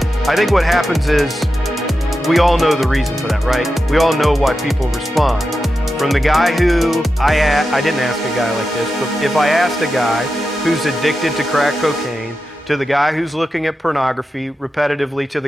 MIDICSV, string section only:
0, 0, Header, 1, 2, 480
1, 0, Start_track
1, 0, Key_signature, 5, "minor"
1, 0, Tempo, 468750
1, 16, Time_signature, 4, 2, 24, 8
1, 13801, End_track
2, 0, Start_track
2, 0, Title_t, "String section"
2, 0, Program_c, 0, 48
2, 0, Note_on_c, 0, 70, 67
2, 16, Note_on_c, 0, 47, 71
2, 16, Note_on_c, 0, 68, 81
2, 1898, Note_off_c, 0, 70, 0
2, 1917, Note_off_c, 0, 47, 0
2, 1917, Note_off_c, 0, 68, 0
2, 1937, Note_on_c, 0, 49, 73
2, 1937, Note_on_c, 0, 52, 67
2, 1937, Note_on_c, 0, 75, 81
2, 3837, Note_off_c, 0, 75, 0
2, 3838, Note_off_c, 0, 49, 0
2, 3838, Note_off_c, 0, 52, 0
2, 3857, Note_on_c, 0, 47, 76
2, 3857, Note_on_c, 0, 68, 81
2, 3858, Note_on_c, 0, 70, 66
2, 5758, Note_off_c, 0, 47, 0
2, 5758, Note_off_c, 0, 68, 0
2, 5776, Note_on_c, 0, 51, 72
2, 5777, Note_on_c, 0, 66, 77
2, 7421, Note_off_c, 0, 70, 0
2, 7439, Note_off_c, 0, 51, 0
2, 7440, Note_off_c, 0, 66, 0
2, 7456, Note_on_c, 0, 56, 69
2, 7456, Note_on_c, 0, 59, 65
2, 7457, Note_on_c, 0, 70, 82
2, 12315, Note_off_c, 0, 56, 0
2, 12315, Note_off_c, 0, 59, 0
2, 12315, Note_off_c, 0, 70, 0
2, 13801, End_track
0, 0, End_of_file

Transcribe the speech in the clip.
I think what happens is we all know the reason for that, right? We all know why people respond. From the guy who I I didn't ask a guy like this, but if I asked a guy who's addicted to crack cocaine, to the guy who's looking at pornography repetitively, to the